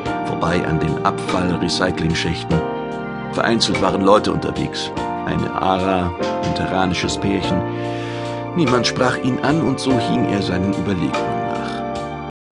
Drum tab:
HH |x-x-x-x-x-x-|x-x-x-x-x-x-|x-x-x-------|x-x-x-x-x-x-|
SD |------r-----|------r-----|------oo----|------r-----|
T2 |------------|------------|---------o--|------------|
FT |------------|------------|----------oo|------------|
BD |o---------o-|o---------o-|o-----------|o---------o-|

HH |x-x-x-x-x-x-|
SD |------r-----|
T2 |------------|
FT |------------|
BD |o---------o-|